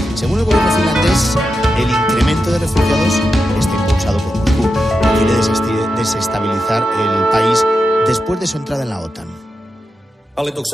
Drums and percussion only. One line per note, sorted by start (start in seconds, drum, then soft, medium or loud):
0.10 closed hi-hat medium
0.10 muted conga soft
0.10 high conga medium
0.23 open hi-hat medium
0.23 low conga medium
0.39 closed hi-hat medium
0.51 kick loud
0.51 closed hi-hat medium
0.51 muted conga soft
0.68 closed hi-hat soft
0.79 closed hi-hat medium
0.79 high conga medium
0.96 closed hi-hat medium
1.07 kick loud
1.07 snare loud
1.24 closed hi-hat soft
1.24 muted conga soft
1.35 closed hi-hat medium
1.35 high conga medium
1.35 low conga medium
1.53 closed hi-hat medium
1.63 kick loud
1.63 closed hi-hat loud
1.63 muted conga soft
1.79 closed hi-hat medium
1.79 muted conga soft
1.94 closed hi-hat medium
2.08 snare soft
2.08 closed hi-hat soft
2.08 high conga medium
2.21 kick loud
2.21 snare loud
2.21 muted conga soft
2.21 high conga medium
2.36 closed hi-hat medium
2.36 muted conga soft
2.36 high conga medium
2.49 open hi-hat medium
2.49 low conga medium
2.64 closed hi-hat soft
2.77 kick loud
2.77 closed hi-hat medium
2.93 closed hi-hat soft
2.93 muted conga soft
3.05 closed hi-hat medium
3.05 high conga medium
3.21 closed hi-hat medium
3.33 kick loud
3.33 snare loud
3.33 muted conga soft
3.49 closed hi-hat soft
3.49 muted conga soft
3.61 closed hi-hat medium
3.61 high conga medium
3.61 low conga medium
3.78 closed hi-hat medium
3.88 kick loud
3.88 closed hi-hat loud
3.88 muted conga soft
4.05 closed hi-hat soft
4.05 muted conga soft
4.19 closed hi-hat medium
4.34 closed hi-hat soft
4.34 high conga medium
4.47 kick loud
4.47 snare loud
4.47 muted conga soft
4.47 high conga medium
4.62 closed hi-hat medium
4.62 muted conga soft
4.62 high conga medium
4.62 low conga medium
4.74 open hi-hat medium
4.74 low conga medium
4.90 closed hi-hat soft
5.03 kick loud
5.03 crash medium
5.03 high conga medium